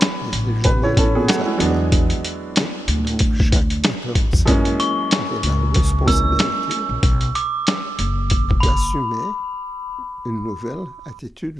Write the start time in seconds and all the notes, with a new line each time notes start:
Already playing: E3 F#3 B3 C#4 D4
0.01 snare, closed hi-hat
0.33 A1, closed hi-hat
0.64 B4, kick, closed hi-hat
0.83 E4 C#5
0.97 C#4 A4, kick, closed hi-hat
1.15 B3 G#4
1.28 A3 F#4, snare, closed hi-hat
1.46 G#3 E4
1.57 E2 F#3 G#3 B3, closed hi-hat
1.61 D4
1.92 kick, closed hi-hat
2.10 closed hi-hat
2.25 closed hi-hat
2.56 snare, closed hi-hat
2.88 D2, closed hi-hat
3.07 closed hi-hat
3.19 kick, closed hi-hat
3.40 kick
3.52 kick, closed hi-hat
3.70 closed hi-hat
3.84 snare, closed hi-hat
4.15 kick, closed hi-hat
4.33 E2, kick
4.46 F#2 E3 G#3 A#3, kick, closed hi-hat
4.50 C#4
4.65 closed hi-hat
4.80 C#6, closed hi-hat
5.11 snare, closed hi-hat
5.43 C#2, closed hi-hat
5.74 kick, closed hi-hat
6.06 F#2 E3 G#3 A#3 C#4 E6, kick, closed hi-hat
6.39 snare, closed hi-hat
6.71 closed hi-hat
6.89 A#1
7.03 B1, kick, closed hi-hat
7.21 closed hi-hat
7.35 D6, closed hi-hat
7.67 snare, closed hi-hat
7.99 F#1, closed hi-hat
8.30 kick, closed hi-hat
8.51 kick
8.60 B5, kick, closed hi-hat